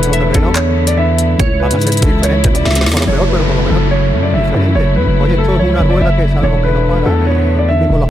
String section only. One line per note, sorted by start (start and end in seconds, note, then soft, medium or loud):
0.00 1.38 D3 medium
0.00 1.36 A3 medium
0.00 1.38 B3 medium
0.00 1.35 E4 medium
1.39 3.06 C#3 medium
1.39 3.06 E3 medium
1.39 3.06 G#3 medium
1.39 3.06 E4 medium
3.07 6.40 C#3 medium
3.07 6.40 F#3 medium
3.07 6.40 A3 medium
3.07 8.09 E4 medium
6.43 8.09 D3 medium
6.43 8.09 A3 medium
6.43 8.09 B3 medium